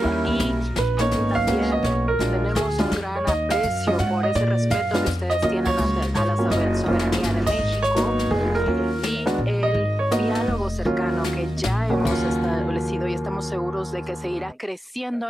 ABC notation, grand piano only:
X:1
M:3/4
L:1/8
Q:"Swing" 1/4=167
K:Ebm
V:1 name="Grand piano"
B4 c d- | d f2 e d B- | B2 A2 z d | e f2 e g e |
=d2 f2 z e | e d2 z d2 | e4- e e- | e d3 A B- |
B4- B e- | e d e4- | e4 z2 | z6 |
z6 |]
V:2 name="Grand piano"
[=G,B,D_F]3 z2 [B,CDE]- | [B,CDE]2 [B,CDG]3 z | [G,A,=DF] z2 [G,A,DF] z2 | z3 [G,A,DF] z2 |
z3 [A,C=DF] z2 | [G,B,DF]3 z2 [G,B,DF]- | [G,B,DF]2 [G,B,DF]3 z | z2 [G,B,CE]2 z2 |
[G,B,DF] z2 [A,C=DG] z2 | z2 [B,CEG]2 z2 | [G,B,DF]3 z2 [E,,G,B,DG] | [E,,D,G,F]6- |
[E,,D,G,F]6 |]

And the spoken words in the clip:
Y también tenemos un gran aprecio por ese respeto que ustedes tienen ante a la soberanía de México y el diálogo cercano que ya hemos establecido y estamos seguros de que seguirá creciendo